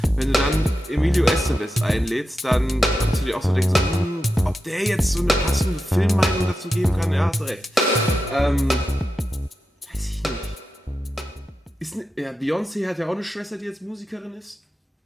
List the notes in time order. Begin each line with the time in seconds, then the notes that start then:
0.04 G#1, kick, shaker
0.22 closed hi-hat, shaker
0.35 snare
0.53 G#1, closed hi-hat, shaker
0.66 kick, shaker
0.84 shaker
0.97 C#2
1.14 closed hi-hat, shaker
1.27 kick, snare, shaker
1.45 C#2, closed hi-hat, shaker
1.76 closed hi-hat, mid tom, shaker
1.89 C#2, kick, shaker
2.07 closed hi-hat, shaker
2.38 closed hi-hat, shaker
2.51 G#1, kick, shaker
2.70 closed hi-hat, shaker
2.83 snare
3.00 G#1, closed hi-hat, mid tom, shaker
3.13 kick, shaker
3.32 shaker
3.44 F#2
3.62 closed hi-hat, shaker
3.75 kick, snare, shaker
3.93 F#2, closed hi-hat, shaker
4.24 closed hi-hat, mid tom, shaker
4.37 F#2, kick, shaker
4.55 closed hi-hat, shaker
4.86 closed hi-hat, mid tom, shaker
4.99 F#1, kick, shaker
5.17 closed hi-hat, shaker
5.30 snare
5.48 C#2, closed hi-hat, shaker
5.61 kick, shaker
5.79 closed hi-hat, shaker
5.91 F#2
6.09 closed hi-hat, shaker
6.23 kick, snare, shaker
6.40 F#2, closed hi-hat, shaker
6.71 closed hi-hat, mid tom, shaker
6.84 F#2, kick, shaker
7.02 closed hi-hat, shaker
7.33 closed hi-hat, mid tom, shaker
7.47 shaker
7.64 closed hi-hat, shaker
7.77 snare
7.95 closed hi-hat, mid tom, shaker
8.08 kick, shaker
8.27 shaker
8.39 C#2
8.58 shaker
8.70 snare, shaker
8.88 C#2, shaker
9.01 kick
9.19 kick, shaker
9.32 C#2, shaker
9.51 shaker
9.82 shaker
9.94 G#1, shaker
10.13 shaker
10.25 snare
10.43 G#1, shaker
10.57 shaker
10.75 shaker
10.87 C#2
11.05 shaker
11.18 snare, shaker
11.35 C#2, shaker
11.49 kick
11.66 kick, shaker
11.79 C#2, shaker
11.98 shaker
12.10 kick
12.29 shaker
12.41 G#1, shaker
12.60 shaker
12.72 snare
12.90 G#1, shaker